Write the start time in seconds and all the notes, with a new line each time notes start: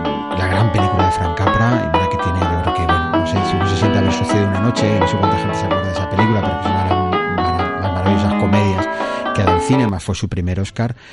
0.05 D2 D3 D4
0.31 D4
0.53 C#4 D4
0.78 F#4
0.99 G2 A4
1.25 D4
1.47 A1 A2 C#5
1.72 E4
1.94 G2 B4
2.19 G4
2.42 F#2 A4
2.67 F#4
2.88 E1 E2 G4
3.13 E4
3.35 E3 G3 B3 E4 F#4
3.60 G4
3.82 E3 G3 B3 E4
4.08 G3 B3 E4
4.29 A1 A2 E4
4.55 C#4
4.76 E3 A3 C#4 E4
5.01 B4
5.23 E3 A3 C#4 E4 A4
5.49 A3
5.70 D2 D3 D5
5.96 D4
6.16 C#2 D3 A3 D4 F#4 B4
6.42 D4 F#4
6.64 D2 D3 A3 D4 F#4 A4
6.91 F#4
7.11 E2 G#4
7.38 F#4
7.59 F#2 G#4
7.84 D4
8.06 G#2 D4
8.31 G#3
8.53 A1 A2 G3
8.78 E4
9.00 B2 C#4
9.25 G4
9.47 C#3 A4
9.73 G3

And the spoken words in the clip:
la gran película de Frank Capra y mira que tiene yo creo que bueno no sé si uno se siente haber sucedido una noche que no sé cuánta gente se acuerda de esa película pero que es una de las más maravillosas comedias que ha dado el cine más fue su primer Oscar